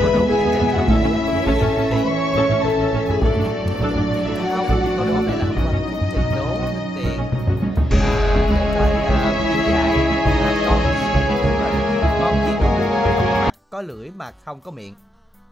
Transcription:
Already playing: trombone section B2 G#3, french horn section B4, violin section E5 B5
0.00 double bass section E2, cello section G#3, viola section B3 G#4, taiko
0.14 double bass section E2, viola section B3
0.28 double bass section E2, cello section B3, viola section B3 E4, french horn section G#4, violin section G#5
0.45 double bass section E2, viola section B3 G#4
0.59 double bass section E2, viola section B3
0.72 double bass section E2, viola section B3 E4, french horn section F#4, violin section F#5, taiko low-mid
0.87 double bass section A1, trombone section A2 C#4, cello section A3, viola section C#4 A4, french horn section E4, violin section E5, taiko
1.03 double bass section A1, viola section C#4, taiko low-mid
1.17 cello section C#4
1.33 taiko low-mid
1.47 double bass section A1, viola section C#4 A4, french horn section A4, violin section A5, taiko
1.62 double bass section A1, viola section C#4, taiko low-mid
1.76 double bass section A1, viola section C#4 E4
1.91 double bass section A1, viola section C#4 A4, french horn section B4, violin section B5
2.05 cello section E3, french horn section C#5, violin section C#6
2.34 double bass section A1, viola section C#4 A4, taiko
2.48 double bass section A1, viola section C#4
2.63 double bass section A1, viola section C#4 E4, french horn section A4, violin section A5
2.78 double bass section A1, viola section C#4 A4
2.93 double bass section A1, viola section C#4
3.06 double bass section A1, viola section C#4 E4, french horn section G#4, violin section G#5, taiko low-mid
3.22 double bass section A1, cello section F#3, french horn section A3, trombone section D4, viola section D4 A4, violin section A4 D5, taiko
3.36 double bass section A1, viola section D4, taiko low-mid
3.66 taiko low-mid
3.80 double bass section A1, viola section D4 A4, french horn section D4, violin section D5, taiko
3.94 double bass section A1, viola section D4, taiko low-mid
4.09 double bass section A1, viola section D4 F#4
4.24 double bass section A1, viola section D4 A4, french horn section E4, violin section E5
4.40 french horn section F#4, violin section F#5
4.68 double bass section A1, viola section D4 A4, taiko
4.83 double bass section A1, viola section D4
4.98 double bass section A1, cello section A3, viola section D4 F#4
5.13 double bass section A1, viola section D4 A4
5.27 double bass section A1, cello section G#3, viola section D4, french horn section E4, violin section E5
5.42 double bass section A1, viola section D4 F#4, taiko low-mid
5.56 double bass section B1, trombone section F#2 C#4, cello section F#3, viola section C#4 F#4, french horn section D#4, violin section D#5, taiko
5.71 double bass section B1, viola section C#4, taiko low-mid
6.01 taiko low-mid
6.15 double bass section B1, viola section C#4 F#4, taiko
6.29 double bass section B1, viola section C#4, taiko low-mid
6.44 double bass section B1, viola section C#4 D#4
6.58 double bass section B1, viola section C#4 F#4
7.03 double bass section B1, viola section C#4 F#4, taiko
7.18 double bass section B1, viola section C#4
7.32 double bass section B1, viola section C#4 D#4, taiko mid
7.47 double bass section B1, viola section C#4 F#4, taiko low-mid
7.61 double bass section B1, viola section C#4, taiko high
7.76 double bass section B1, viola section C#4 D#4, taiko low
7.89 cello section C#2, double bass section C#2, trombone section E3 G#3, french horn section G#3, viola section G#4 C#5, trumpet G#4, violin section G#4 E5 G#5, flute C#5, concert bass drum, taiko, crash, impact
8.06 cello section C#2, viola section E4
8.21 flute E5
8.34 cello section C#2, viola section G#4, taiko
8.49 cello section C#2, double bass section C#2, viola section E4, flute D#5, taiko low
8.64 cello section C#2, viola section C#4
8.78 cello section C#2, double bass section C#2, viola section G#4, taiko
8.93 cello section C#2, viola section E4
9.08 cello section C#2, double bass section C#2, french horn section E4, viola section G#4, flute C#5, violin section E5, taiko
9.22 cello section C#2, viola section E4
9.37 cello section C#2, double bass section C#2, viola section C#4
9.52 cello section C#2, viola section G#4
9.66 cello section C#2, double bass section C#2, viola section E4, flute E5, taiko low
9.81 cello section C#2, viola section C#4
9.96 cello section C#2, double bass section C#2, viola section G#4, flute D#5
10.10 cello section C#2, viola section E4
10.25 cello section C#2, double bass section C#2, french horn section D#4, viola section G#4, flute C#5, violin section D#5, taiko
10.39 cello section C#2, viola section E4
10.55 flute B4
10.69 cello section C#2, viola section G#4, taiko
10.84 double bass section C#2, cello section C#2, french horn section C#4, viola section E4, flute C#5, violin section C#5, taiko low
10.99 cello section C#2, viola section C#4
11.13 cello section C#2, double bass section C#2, viola section G#4, taiko
11.28 cello section C#2, french horn section B3, viola section E4, violin section B4
11.42 cello section C#2, double bass section C#2, french horn section A#3, viola section G#4, violin section A#4, taiko
11.57 cello section C#2, viola section E4
11.72 cello section C#2, double bass section C#2, viola section C#4
11.87 cello section C#2, viola section G#4
12.01 cello section C#2, double bass section C#2, french horn section G#3, viola section E4, violin section G#4, flute E5, taiko low
12.17 cello section C#2, viola section C#4
12.31 cello section C#2, double bass section C#2, viola section G#4
12.46 cello section C#2, viola section E4
12.60 double bass section F#1, cello section F#2, trombone section C#3 G#3, french horn section A#3, trumpet G#4, viola section G#4 C#5, violin section A#4 F#5 G#5, flute D#5, taiko
12.76 cello section F#2, viola section F#4
12.89 flute C#5
13.05 cello section F#2, viola section G#4, taiko
13.19 double bass section F#1, cello section F#2, viola section F#4, flute C#5, taiko low
13.34 cello section F#2, viola section C#4

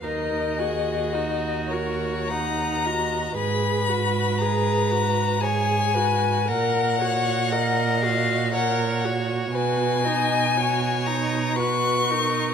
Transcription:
0.04 cello D#2, viola D#4, violin A#4 D#5
0.58 viola F#4, violin G#4
1.13 viola D#4, violin F#4
1.70 viola F#4, violin A#4 C#5
2.28 violin F#5 A#5
2.32 viola D#4
2.86 viola F#4, violin D#5
3.37 cello G#2, viola G#4, violin B4 B5
3.88 viola F#4
4.38 viola G#4, violin A#5
4.91 viola F#4
5.41 viola G#4, violin C#5 G#5
5.94 viola F#4, violin B4
6.47 cello A#2, viola A#4, violin A#4 F#5
7.01 viola F#4, violin C#5
7.52 viola A#4, violin D#5
8.03 viola F#4, violin F5
8.52 viola A#4, violin C#5 F#5
9.05 viola F#4
9.53 cello B2, viola F#4, violin B4 G#5
10.04 viola D#4, violin D#5
10.56 viola F#4, violin C#5
11.06 viola D#4, violin A#5
11.55 viola F#4, violin B4 C#6
12.10 viola D#4, violin A#4

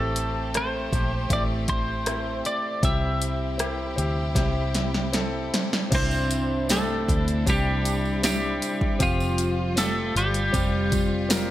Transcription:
Already playing: fingered electric bass A1, grand piano A2 E3 A3 C4 G4, string section A3 C4 G4, clean electric guitar A4
0.16 closed hi-hat
0.54 grand piano A3 C4 A4, clean electric guitar C5, cross-stick, closed hi-hat
0.92 fingered electric bass A#1, grand piano A3 C4 G4, kick, closed hi-hat
1.30 fingered electric bass A1, grand piano A3 C4 E4, clean electric guitar D5, kick, closed hi-hat
1.68 clean electric guitar C5, kick, closed hi-hat
2.06 grand piano A3 C4 E4, cross-stick, closed hi-hat
2.45 clean electric guitar D5, closed hi-hat
2.83 fingered electric bass C2, grand piano C3 G3 C4 E4 G4, string section C3 E4 G4, clean electric guitar E5, kick, closed hi-hat
3.22 closed hi-hat
3.58 grand piano C4 E4 G4, cross-stick, closed hi-hat
3.96 fingered electric bass D2, grand piano C4 E4 G4, closed hi-hat
4.35 fingered electric bass C2, grand piano C4 E4 G4, kick, snare, closed hi-hat
4.74 snare, closed hi-hat
4.94 snare
5.13 grand piano C4 E4 A4, snare, closed hi-hat
5.54 snare, closed hi-hat
5.73 snare
5.91 fingered electric bass C2, grand piano G2 C4 D4 E4, string section C3 C4 D4 E4, kick, closed hi-hat, crash, tambourine
5.95 clean electric guitar C4 C5
6.11 tambourine
6.31 closed hi-hat, tambourine
6.68 grand piano C4 D4 G4, clean electric guitar A4, snare, closed hi-hat, tambourine
6.72 clean electric guitar A3
7.09 fingered electric bass D2, kick, closed hi-hat
7.28 closed hi-hat
7.46 fingered electric bass C2, clean electric guitar G3 G4, grand piano C4 D4 G4, kick, closed hi-hat, tambourine
7.85 closed hi-hat, tambourine
8.05 tambourine
8.23 clean electric guitar G3 G4, grand piano C4 D4 E4, snare, closed hi-hat, tambourine
8.62 closed hi-hat, tambourine
8.81 kick
8.99 fingered electric bass F1, grand piano C3 C4 F4 G4, string section G3 F4, clean electric guitar F4, kick, closed hi-hat, tambourine
9.03 clean electric guitar F3
9.20 tambourine
9.38 closed hi-hat, tambourine
9.76 clean electric guitar A3 A4, grand piano C4 F4 G4, snare, closed hi-hat, tambourine
10.16 fingered electric bass G1, clean electric guitar G3 G4, closed hi-hat
10.34 closed hi-hat
10.53 fingered electric bass F1, grand piano C4 F4 G4, kick, closed hi-hat, tambourine
10.92 kick, closed hi-hat, tambourine
11.29 grand piano C4 F4 A#4, snare, closed hi-hat, tambourine

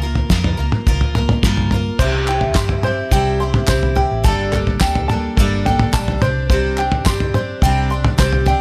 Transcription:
Already playing: fingered electric bass C#2
0.02 twelve-string acoustic guitar A#3 F4 A#4
0.15 floor tom
0.30 fingered electric bass F2, twelve-string acoustic guitar C#3 F3 A#3 F4 A#4, kick, snare
0.44 floor tom
0.57 fingered electric bass C#2, twelve-string acoustic guitar A#3 F4 A#4
0.72 mid tom
0.87 fingered electric bass C#2, twelve-string acoustic guitar F3 A#3 F4 A#4, kick, floor tom
1.01 floor tom
1.15 twelve-string acoustic guitar A#3 F4 A#4, mid tom
1.29 floor tom, mid tom
1.43 fingered electric bass G2, twelve-string acoustic guitar C#3 F3 A#3 F4 A#4, kick, snare
1.57 floor tom
1.71 twelve-string acoustic guitar F4 A#4, floor tom
1.75 twelve-string acoustic guitar A#3
1.99 fingered electric bass C2, twelve-string acoustic guitar C3 G3 C4 E4 G4, five-string banjo C5, kick, floor tom, crash
2.27 twelve-string acoustic guitar C4 E4 G4, five-string banjo G5, clap
2.41 floor tom
2.54 fingered electric bass G2, twelve-string acoustic guitar G3 C4 E4 G4, five-string banjo C6, kick, snare, clap, tambourine
2.69 floor tom
2.83 twelve-string acoustic guitar C4 E4 G4, five-string banjo C5, mid tom
3.11 fingered electric bass C2, twelve-string acoustic guitar C3 G3 C4 E4 G4, five-string banjo G5, kick, floor tom
3.40 twelve-string acoustic guitar C4 E4 G4, five-string banjo C6
3.54 floor tom, mid tom
3.68 fingered electric bass C2, twelve-string acoustic guitar G3 C4 E4 G4, five-string banjo C5, kick, snare, clap, mid tom, tambourine
3.83 floor tom
3.95 twelve-string acoustic guitar C4 E4 G4, five-string banjo G5, floor tom
4.11 fingered electric bass A1
4.24 fingered electric bass G1, twelve-string acoustic guitar G2 D3 G3 A#3 D4 A4, five-string banjo A5, kick, floor tom
4.52 twelve-string acoustic guitar G3 A#3 D4 A4, five-string banjo A4, clap, floor tom
4.67 floor tom
4.80 fingered electric bass D2, twelve-string acoustic guitar G3 A#3 D4 A4, five-string banjo G5, kick, snare, clap, tambourine
4.95 floor tom
5.08 twelve-string acoustic guitar A#3 D4 A4, five-string banjo A5, mid tom
5.12 twelve-string acoustic guitar G3
5.37 fingered electric bass G1, twelve-string acoustic guitar G2 D3 G3 A#3 D4 A4, five-string banjo A4, kick, floor tom
5.65 twelve-string acoustic guitar G3 A#3 D4 A4, five-string banjo G5, floor tom
5.79 floor tom, mid tom
5.93 fingered electric bass A#1, twelve-string acoustic guitar G3 A#3 D4 A4, five-string banjo A5, kick, clap, mid tom, tambourine
6.08 floor tom
6.22 fingered electric bass C2, twelve-string acoustic guitar C4 D4 G4, five-string banjo C5, floor tom, mid tom
6.50 twelve-string acoustic guitar C3 G3 C4 D4 G4, five-string banjo C5, kick, floor tom
6.77 twelve-string acoustic guitar C4 D4 G4, five-string banjo G5, clap
6.92 floor tom
7.06 fingered electric bass G2, twelve-string acoustic guitar G3 C4 D4 G4, five-string banjo C6, kick, snare, clap, tambourine
7.20 floor tom
7.34 twelve-string acoustic guitar C4 D4 G4, five-string banjo C5, mid tom
7.62 fingered electric bass C2, twelve-string acoustic guitar C3 G3 C4 D4 G4, five-string banjo G5, kick, floor tom
7.90 twelve-string acoustic guitar C4 D4 G4, five-string banjo C6
8.04 floor tom, mid tom
8.18 fingered electric bass C2, twelve-string acoustic guitar G3 C4 D4 G4, five-string banjo C5, kick, snare, clap, mid tom, tambourine
8.32 floor tom
8.46 twelve-string acoustic guitar C4 D4 G4, five-string banjo G5, floor tom

